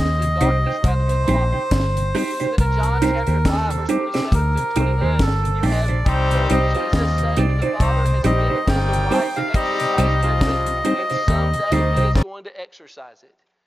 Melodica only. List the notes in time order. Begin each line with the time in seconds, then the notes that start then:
0.00 D#5
0.86 C5
2.60 A#4
3.47 A4
3.90 G4
4.34 A#4
5.22 A4
5.65 D5
6.08 C5
6.52 D#5
6.95 D#5
7.39 D5
7.82 C5
8.25 D#5
8.68 G5
9.36 F5
9.55 D#5